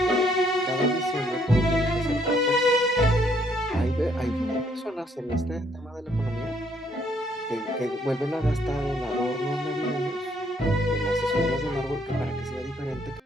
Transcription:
Already playing: F#4 F#5
0.12 B3 F#4 D#5
0.81 B3 F#4 D#5
1.16 G#4
1.24 F#4
1.33 E4
1.42 F#4
1.49 G#1 E4 E5
1.88 F4
1.99 E4
2.08 D4
2.18 E4
2.27 D4 B4 E5 B5
3.01 A1 C4 A4 E5 A5
3.09 B4
3.16 A4
3.25 B4
3.33 A4
3.41 B4
3.50 A4
3.77 E2 C4 C5
4.55 C4 A4 E5
5.31 E2 B3 G#4 E5
6.10 A1 E4 E5
6.95 C4 A4 E5 A5
7.69 C4 G4 A4 E5 G5
8.41 A1 F#4 F#5
9.13 B3 F#4 D#5
9.85 B3 F#4 D#5
10.62 G#1 D4 E4 B4 E5 B5
11.35 A1 C4 E4 E5
11.73 G4 G5
12.11 E1 D4 F4 G#4 E5 G#5
12.92 A1 A4 A5

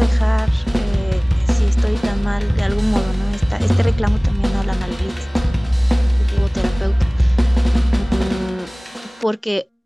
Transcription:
Already playing: B1
0.01 snare, ride
0.12 snare
0.21 ride
0.38 ride
0.48 kick
0.57 ride
0.66 F#1, snare
0.75 snare, ride
0.86 snare
0.94 B1, kick, ride
1.12 B1, kick, ride
1.21 ride
1.30 kick, ride
1.40 ride
1.49 snare, ride
1.58 snare
1.68 ride
1.77 snare
1.86 B1, ride
1.95 snare
2.03 F#1, snare, ride
2.14 snare
2.23 ride
2.41 A1, ride
2.50 kick
2.59 F#1, kick, ride
2.69 snare
2.78 open hi-hat
2.87 ride
2.96 snare, ride
3.06 snare
3.14 ride
3.33 ride
3.42 kick
3.51 ride
3.60 F#2, snare
3.70 snare, ride
3.79 snare
3.87 F#1, kick, ride
4.07 F#1, kick, ride
4.16 ride
4.24 kick, ride
4.35 ride
4.44 snare, ride
4.53 snare
4.62 ride
4.71 snare
4.80 F#1, ride
4.90 snare
4.98 C#2, ride
5.08 snare
5.16 ride
5.35 E1, snare, ride
5.44 kick
5.54 B1, kick, ride
5.63 snare
5.72 open hi-hat
5.82 ride
5.91 snare, ride
6.00 snare
6.10 ride
6.28 ride
6.38 kick
6.47 ride
6.55 F#1, snare
6.64 snare, ride
6.74 snare
6.83 B1
7.01 B1, kick, ride
7.11 ride
7.20 kick, ride
7.29 ride
7.38 snare, ride
7.47 snare
7.57 snare, ride
7.65 snare, ride
7.75 snare, ride
7.85 snare
7.93 F#1, snare, ride
8.11 B1, snare, ride
8.21 snare, ride
8.30 snare, ride
8.40 snare
8.48 ride
8.58 snare
8.67 open hi-hat
8.76 ride
8.86 ride
8.95 snare
9.03 ride

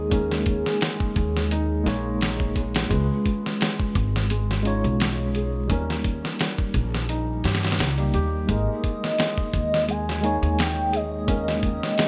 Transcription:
Already playing: D#2 G#3 A#3 D#4 G#4 C#5
0.10 G#3 A#3 C#4 D#4, kick, closed hi-hat
0.14 A#4
0.32 snare
0.46 kick, closed hi-hat
0.66 snare
0.81 G#3, snare, closed hi-hat
1.00 kick
1.16 D#2, kick, closed hi-hat
1.36 snare
1.51 D#4, closed hi-hat
1.84 A#1 G#3 A#3 D#4, snare, closed hi-hat
1.88 C#5
2.21 snare, closed hi-hat
2.40 kick
2.56 G#3, kick, closed hi-hat
2.74 snare, closed hi-hat
2.89 C#2 G#3 C#4 F4, kick, closed hi-hat
2.93 B4
3.25 kick, closed hi-hat
3.46 snare
3.60 G#3, snare, closed hi-hat
3.80 kick
3.95 G#1, kick, closed hi-hat
4.16 snare
4.30 G#3, closed hi-hat
4.51 snare
4.63 G#3 C#4 D#4 F4, closed hi-hat
4.67 C#5
4.84 B1, closed hi-hat
5.00 snare, closed hi-hat
5.35 G#4, closed hi-hat
5.67 D#2 G3 A#3 C#4 D#4, kick, closed hi-hat
5.72 A#4
5.90 snare
6.04 kick, closed hi-hat
6.25 snare
6.39 G3, snare, closed hi-hat
6.58 kick
6.74 A#1, kick, closed hi-hat
6.94 snare
7.09 D#4, closed hi-hat
7.44 G2 G4, snare, closed hi-hat
7.53 snare, closed hi-hat
7.63 snare, closed hi-hat
7.71 snare, closed hi-hat
7.79 C#2, snare, closed hi-hat
7.98 G3 A#3 D#4 G4, closed hi-hat
8.14 D#2 G4, closed hi-hat
8.47 G#1 G#3 A#3 D#4 D#5, kick, closed hi-hat
8.52 A#4
8.84 kick, closed hi-hat
9.04 snare
9.19 G#3, snare, closed hi-hat
9.38 kick
9.54 D#2, kick, closed hi-hat
9.74 snare
9.88 G#3 G#5, closed hi-hat
10.09 snare
10.21 G#3 A#3 D#4, closed hi-hat
10.26 C#5
10.42 D#2, closed hi-hat
10.59 G5, snare, closed hi-hat
10.93 G#4 D#5, closed hi-hat
11.26 G#3 A#3 C#4 D#4, kick, closed hi-hat
11.31 A#4
11.48 snare
11.63 kick, closed hi-hat
11.83 snare
11.98 G#3, snare, closed hi-hat

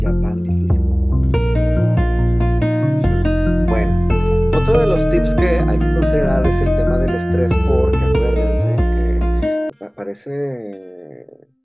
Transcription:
Already playing: F1 F2
0.06 F3
0.49 F2
0.70 C2 F2
0.91 F2
1.12 C3
1.34 A#1 A#2 A#4
1.55 A#2 D#4
1.76 A#2 F3
1.97 A#1 F4
2.19 A#2
2.40 A#2 F4
2.61 A#2 D#4
2.83 C#3
3.04 F1 F2 F4
3.25 D#4
3.46 F3
3.58 A1
3.68 F4
3.84 F1
3.89 F2
4.10 F1 F2 A4
4.32 F2
4.43 D#1
4.53 C3 A4
4.74 D#1 D#3 D#5
4.95 D#3 D#4
5.07 F#1
5.16 A#3
5.38 A#1 F4
5.59 D#3
5.80 D#3 F4
6.02 D#3 D#4
6.13 C#1
6.23 F#3
6.29 A#1
6.44 F1 F2 F4
6.66 F2 D#4
6.87 F3
7.08 F4
7.29 F2
7.51 C2 F2 A4
7.72 F2
7.93 C3 A4
8.15 A#1 A#4
8.36 D#4
8.57 A#2
8.78 A#1 F4
9.21 F4
9.42 D#4

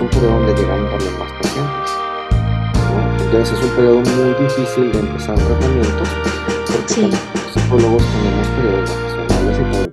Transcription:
Already playing: B1 G2 G3 B3 D4 F4 G4 B4 D5 F5 B5
0.12 C2 C3 G3 A#3 C4 D#4 G4 A#4 D#5 G5 C6, kick, closed hi-hat, tambourine
0.17 C5
0.56 closed hi-hat
1.00 snare, closed hi-hat, tambourine
1.43 A#3 D#4, snare, closed hi-hat, tambourine
1.48 G4
1.87 closed hi-hat, tambourine
2.31 A1, kick, closed hi-hat
2.73 A#1 A#2 G#3 A#3 D4 F4 A4 A#4 F5 G#5 D6, kick, closed hi-hat, tambourine
2.84 A#4
3.18 closed hi-hat
3.61 closed hi-hat, tambourine
4.05 F4 G#4 C5, snare, closed hi-hat, tambourine
4.49 closed hi-hat, tambourine
4.93 D2, closed hi-hat
5.35 D#2 D#3 F3 A#3 D4 G4 A#4 D5 G5, kick, snare, tambourine
5.40 G3 D4
5.60 snare
5.82 snare
6.04 snare
6.24 snare, tambourine
6.48 snare
6.66 snare, tambourine
6.91 snare
7.11 snare, tambourine
7.35 snare
7.55 A1, snare
7.78 snare
7.99 A#1 A#2 G#3 A#3 D4 F4 A#4 F5 G#5 D6, kick, crash, tambourine
8.43 closed hi-hat
8.86 closed hi-hat, tambourine
9.29 G1 G2 G3 B3 D4 F4 A#4 B4 G5, snare, closed hi-hat, tambourine
9.33 B4
9.73 closed hi-hat, tambourine

